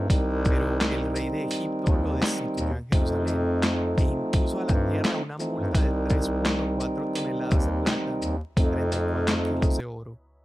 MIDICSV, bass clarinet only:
0, 0, Header, 1, 2, 480
1, 0, Start_track
1, 0, Tempo, 705882
1, 67, Time_signature, 4, 2, 24, 8
1, 6667, End_track
2, 0, Start_track
2, 0, Title_t, "Bass clarinet"
2, 0, Program_c, 0, 71
2, 67, Note_on_c, 0, 36, 116
2, 897, Note_off_c, 0, 36, 0
2, 1272, Note_on_c, 0, 39, 93
2, 1483, Note_off_c, 0, 39, 0
2, 1747, Note_on_c, 0, 39, 93
2, 1869, Note_off_c, 0, 39, 0
2, 1987, Note_on_c, 0, 41, 106
2, 2817, Note_off_c, 0, 41, 0
2, 3192, Note_on_c, 0, 43, 103
2, 3403, Note_off_c, 0, 43, 0
2, 3804, Note_on_c, 0, 43, 91
2, 3907, Note_on_c, 0, 36, 105
2, 3917, Note_off_c, 0, 43, 0
2, 4737, Note_off_c, 0, 36, 0
2, 5112, Note_on_c, 0, 39, 99
2, 5323, Note_off_c, 0, 39, 0
2, 5587, Note_on_c, 0, 39, 86
2, 5709, Note_off_c, 0, 39, 0
2, 5827, Note_on_c, 0, 41, 115
2, 6657, Note_off_c, 0, 41, 0
2, 6667, End_track
0, 0, End_of_file